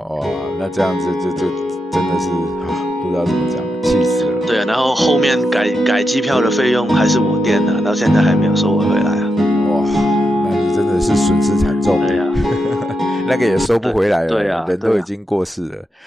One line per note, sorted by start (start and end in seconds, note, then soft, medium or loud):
0.21 0.79 F#3 medium
0.21 0.79 C#4 medium
0.21 0.78 G#4 medium
0.21 0.78 A#4 medium
0.79 1.35 F#3 soft
0.79 1.36 C#4 medium
0.79 1.36 G#4 medium
0.79 1.36 A#4 medium
1.36 1.93 F#3 medium
1.36 1.93 C#4 medium
1.36 1.92 G#4 soft
1.36 1.92 A#4 medium
1.93 2.73 F#3 medium
1.93 2.70 C#4 medium
1.93 2.69 G#4 medium
1.93 2.67 A#4 medium
2.69 3.27 C#4 soft
2.69 3.27 G#4 soft
2.69 3.26 A#4 medium
3.26 3.84 F#3 medium
3.26 3.84 B3 medium
3.26 3.83 D#4 medium
3.26 3.82 B4 medium
3.83 4.40 F#3 medium
3.83 4.41 B3 medium
3.83 4.41 D#4 medium
3.83 4.41 B4 medium
4.41 4.98 F#3 medium
4.41 4.99 B3 medium
4.41 4.98 D#4 medium
4.41 4.97 B4 medium
4.98 5.76 F#3 medium
4.98 5.77 B3 medium
4.98 5.75 D#4 medium
4.98 5.74 B4 medium
5.74 6.31 B3 soft
5.74 6.32 D#4 soft
5.74 6.32 B4 medium
6.32 6.89 G#3 medium
6.32 6.89 B3 medium
6.32 6.88 D#4 medium
6.32 6.88 A#4 medium
6.89 7.48 G#2 medium
6.89 7.47 D#3 medium
6.89 7.45 G#3 medium
6.89 7.46 B3 medium
6.89 7.47 D#4 medium
6.89 7.47 A#4 medium
7.47 8.04 G#3 medium
7.47 8.04 B3 medium
7.47 8.04 D#4 medium
7.47 8.04 A#4 medium
8.05 8.82 G#2 medium
8.05 8.82 D#3 medium
8.05 8.83 G#3 medium
8.05 8.81 B3 medium
8.05 8.80 D#4 medium
8.05 8.79 A#4 medium
8.80 9.36 G#3 soft
8.80 9.38 B3 soft
8.80 9.38 D#4 medium
8.80 9.38 A#4 medium
9.37 9.95 G#3 medium
9.37 9.94 C#4 medium
9.37 9.94 F4 medium
9.37 9.93 G#4 medium
9.94 10.53 C#3 medium
9.94 10.50 G#3 medium
9.94 10.51 C#4 medium
9.94 10.52 F4 medium
9.94 10.52 G#4 medium
10.51 11.09 G#3 medium
10.51 11.08 C#4 medium
10.51 11.08 F4 medium
10.51 11.07 G#4 medium
11.09 11.86 C#3 medium
11.09 12.42 G#3 medium
11.09 11.87 C#4 medium
11.09 11.85 F4 medium
11.09 11.84 G#4 medium
11.85 12.42 C#4 soft
11.85 12.43 F4 medium
11.85 12.42 G#4 medium
12.43 13.00 F#3 medium
12.43 13.00 C#4 medium
12.43 12.98 G#4 medium
12.43 12.98 A#4 medium
12.99 13.55 F#3 medium
12.99 13.56 C#4 medium
12.99 13.57 G#4 medium
12.99 13.57 A#4 medium
13.56 13.66 F#3 medium
13.56 13.66 C#4 medium
13.56 13.66 G#4 medium
13.56 13.66 A#4 medium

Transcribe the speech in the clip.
哇，那这样子就就真的是啊，不知道怎么讲了，气死了。对啊，然后后面改改机票的费用还是我垫的，到现在还没有收我回来啊。哇，那你真的是损失惨重。对呀、那个也收不回来了，对呀人都已经过世了。